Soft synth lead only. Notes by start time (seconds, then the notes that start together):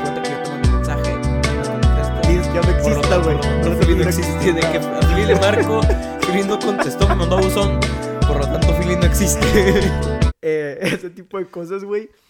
0.67 D5
1.47 E5
2.27 D5
3.06 B4
3.86 B4
4.65 D5
5.46 E5
7.04 D5
7.84 E5
8.64 D5
9.45 B4
10.04 A4
10.25 B4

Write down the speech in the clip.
cuenta, que yo te mando un mensaje, no me contestas. Dices que ya no existe, por lo, por lo tanto, Ahora Fili no existe. De que No. a Fili le marco, Fili no contestó, me mandó a buzón. Por lo tanto, Fili no existe. eh, ese tipo de cosas, güey.